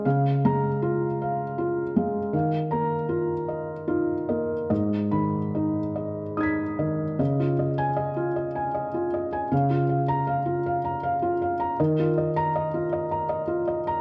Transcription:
<<
  \new Staff \with { instrumentName = "Felt piano" } { \time 3/4 \key des \mixolydian \tempo 4 = 78 << { r8 bes''8. r4. r16 | r8 bes''8. r4. r16 | r8 ces'''8. r8. <ees''' aes''' ces''''>4 | r8. aes''8 r4. r16 |
r8. bes''8 r4. r16 | r8. bes''8 r4. r16 | } \\ { f''8. r16 f'8 f''8 f'8 f''8 | f''8. r16 f'8 ees''8 f'8 ees''8 | ees''8. r16 ees'8 ees''8 ees'8 ees''8 | ees''16 f'16 ees''8 ees''16 f'16 ees''16 aes''16 ees''16 f'16 ees''16 aes''16 |
f''16 f'16 f''8 f''16 f'16 f''16 bes''16 f''16 f'16 f''16 bes''16 | ees''16 f'16 ees''8 ees''16 f'16 ees''16 bes''16 ees''16 f'16 ees''16 bes''16 | } >> }
  \new Staff \with { instrumentName = "Felt piano" } { \clef bass \time 3/4 \key des \mixolydian des8 aes4 r4 aes8 | ees8 bes4 r8 ees'8 bes8 | aes,8 ees4 r4 ees8 | des2. |
des2. | ees2. | }
>>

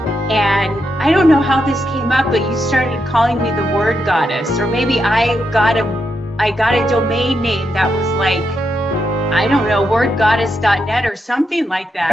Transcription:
<<
  \new Staff \with { instrumentName = "Horn section" } { \time 6/8 \key aes \mixolydian \tempo 4. = 54 << { <c' aes'>4 <des' des''>2 | <c' c''>4 r8 <ees' ees''>4 <ces' ces''>8 | <bes bes'>4 <ees' ees''>4. r8 | <des' des''>4 r8 <a a'>4 <des' des''>8 |
<c' c''>2 r4 | } \\ { <ees' c''>4 ges'2 | <ees' aes'>4. <gis' a'>4. | <des' f'>4 aes'4. r8 | <aes' a'>4. des'4. |
<ees' ges'>2 r4 | } >> }
  \new Staff \with { instrumentName = "Grand piano" } { \time 6/8 \key aes \mixolydian <aes c' ees' ges' aes'>4. <c aes ees' ges' aes'>4. | <aes c' ees' f' g' aes'>4. <a cis' ees' f' gis''>4. | <bes des' f' aes' bes'>4. <bes des' f' aes' des''>4. | <a des' ges' des'' aes''>4. <a des' ges' a' aes''>4. |
<aes c' ees' ges' aes'>4. <aes c' ees' ges' aes'>4. | }
  \new Staff \with { instrumentName = "Grand piano" } { \clef bass \time 6/8 \key aes \mixolydian aes,4. r4. | r2. | bes,4. r4. | r2. |
aes,4. r8 ges''8 bes''8 | }
  \new Staff \with { instrumentName = "Fingered electric bass" } { \clef bass \time 6/8 \key aes \mixolydian aes,,4 ges,,2 | f,,4 ges,,8 f,,4 r8 | bes,,4 aes,,2 | ges,,4 f,,2 |
aes,,4 ges,,2 | }
>>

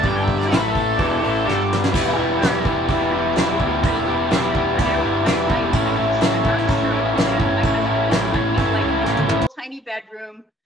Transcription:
<<
  \new Staff \with { instrumentName = "Lead electric guitar" } { \time 4/4 \key g \major \tempo 4 = 126 \tuplet 3/2 { g''8 e''8 d''8 b'8 a'4~ } a'4. r8 | \key e \dorian r1 | r1 | r1 |
r1 | }
  \new Staff \with { instrumentName = "Transistor combo organ" } { \time 4/4 \key g \major <d' g' d''>8 r8 <e' a' e''>8 r8 <d' g' d''>8 r8 <d' g' d''>8 r8 | \key e \dorian <g' b' e''>8 r8 <g' b' e''>8 r8 <g' b' e''>8 r8 <g' b' e''>8 r8 | <g' b' e''>8 r8 <g' b' e''>8 r8 <g' b' e''>8 r8 <g' b' e''>8 r8 | <a' cis'' e''>8 r8 <a' cis'' e''>8 r8 <a' cis'' e''>8 r8 <a' cis'' e''>8 r8 |
<a' cis'' e''>8 r8 <a' cis'' g''>8 r8 <a' cis'' e''>8 r8 <a' cis'' g''>8 r8 | }
  \new Staff \with { instrumentName = "Overdriven electric guitar" } { \time 4/4 \key g \major <g, d g>4 <a, e a>4 <e, b, e>8 <a, e a>8 <g, d g>4 | \key e \dorian <e g b e'>8 <e g b e'>8 <e g b e'>8 <e g b e'>8 <e g b e'>8 <e g b e'>8 <e g b e'>8 <e g b e'>8 | <e g b e'>8 <e g b e'>8 <e g b e'>8 <e g b e'>8 <e g b e'>8 <e g b e'>8 <e g b e'>8 <e g b e'>8 | <a, e a cis' e'>8 <a, e a cis' e'>8 <a, e a cis' e'>8 <a, e a cis' e'>8 <a, e a cis' e'>8 <a, e a cis' e'>8 <a, e a cis' e'>8 <a, e a cis' e'>8 |
<a, e a cis' e'>8 <a, e a cis' e'>8 <a, e a cis' e'>8 <a, e a cis' e'>8 <a, e a cis' e'>8 <a, e a cis' e'>8 <a, e a cis' e'>8 <a, e a cis' e'>8 | }
  \new Staff \with { instrumentName = "Picked electric bass" } { \clef bass \time 4/4 \key g \major g,,4 a,,4 e,,8 a,,8 g,,4 | \key e \dorian e,,8 e,,8 e,,4 e,,4 e,,8 d,8 | e,,8 e,,8 e,,8 e,,8 d,8 g,,8 e,,8 e,,8 | a,,8 a,,8 a,,4 a,,4 a,,8 g,,8 |
a,,8 a,,8 a,,8 a,,8 g,,8 cis,8 a,,8 a,,8 | }
  \new DrumStaff \with { instrumentName = "Drums" } \drummode { \time 4/4 <hho bd>8 <hho bd>16 sn16 <hho sn>8 <hho bd>8 <hho bd>8 hho8 sn8 sn16 sn16 | <cymc bd>4 <cymc sn>8 bd8 <cymc bd>4 <cymc sn>8 bd8 | <cymc bd>4 <cymc sn>8 bd8 <cymc bd>4 <cymc sn>8 bd8 | <cymc bd>4 <cymc sn>8 bd16 sn16 <cymc bd>4 <cymc sn>8 bd8 |
<cymc bd>4 <cymc sn>8 bd8 <cymc bd>4 sn16 tommh16 toml16 tomfh16 | }
>>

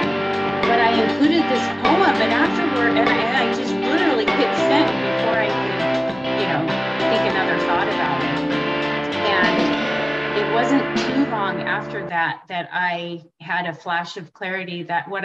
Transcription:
<<
  \new Staff \with { instrumentName = "Steel-string acoustic guitar" } { \time 4/4 \key d \minor \tempo 4 = 99 <g, d g bes d' g'>4 <g bes d' g'>8 <g bes d' g'>8 <g bes d' g'>4 <g bes d' g'>8 <g bes d' g'>8 | <g, d g bes d' g'>4 <g bes d' g'>8 <g bes d' g'>8 <g bes d' g'>4 <g bes d' g'>8 <c' e' g'>8 | <c g c' e' g'>4 <g c' e' g'>8 <c' e' g'>8 <g c' e' g'>4 <g c' e' g'>8 <c' e' g'>8 | <f c' d' a'>4 <f c' d' a'>8 <c' d' a'>8 <f d' a'>4 <f d' a'>8 <d' e' a'>8 |
<d f d' a'>1 | }
  \new Staff \with { instrumentName = "Overdriven electric guitar" } { \time 4/4 \key d \minor <g, d g bes d' g'>4 <g, d g bes d' g'>16 <g bes d' g'>16 <g bes d' g'>8. <g bes d' g'>16 <g bes d' g'>8 <g, d g bes d' g'>8 <g bes d' g'>16 <g bes d' g'>16 | <g, d g bes d' g'>4 <g, d g bes d' g'>16 <g bes d' g'>16 <g bes d' g'>8. <g bes d' g'>16 <g bes d' g'>8 <g, d g bes d' g'>8 <c e g c' e'>16 <g c' e'>16 | <c e g c' e'>4 <c e g c' e'>16 <g c' e'>16 <e g c' e'>8. <g c' e'>16 <e g c' e'>8 <c e g c' e'>8 <e g c' e'>16 <g c' e'>16 | <f, c f a c' f'>4 <f, c f a c' f'>16 <f a c' f'>16 <f a c' f'>8 <d a d' f'>16 <a d' f'>16 <d a d' f'>8 <d a d' f'>8 <d a d' f'>16 <a d' f'>16 |
<d a d' f'>1 | }
  \new Staff \with { instrumentName = "Fretless electric bass" } { \clef bass \time 4/4 \key d \minor g,,8. g,,4~ g,,16 g,,4. g,,8 | g,,8. e,,8 bes,,2 r16 c,8~ | c,8. c,4~ c,16 c,4. c,8 | f,8. d,8 e,8. d,4 g,16 f,16 e,16 d,16 |
d,1 | }
  \new DrumStaff \with { instrumentName = "Drums" } \drummode { \time 4/4 <hh bd>8 hh16 bd16 <hh ss>8 hh16 hh16 <hh bd>8 hh8 <hh ss>8 hh16 hh16 | <hh bd>8 hh16 bd16 <hh ss>16 bd16 hh16 hh16 hh8 hh8 <hh ss>8 hh8 | <hh bd>8 hh16 bd16 hh8 hh16 hh16 <hh bd>8 hh8 hh8 hh16 hh16 | <hh bd>8 hh16 bd16 hh16 bd16 hh16 hh16 hh8 hh8 hh8 sn16 sn16 |
<bd cymr>4 r4 sn16 bd8. r4 | }
>>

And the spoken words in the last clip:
But I included this poem, and afterward, and I, and I just literally hit send before I could, you know, think another thought about it. And it wasn't too long after that that I had a flash of clarity that what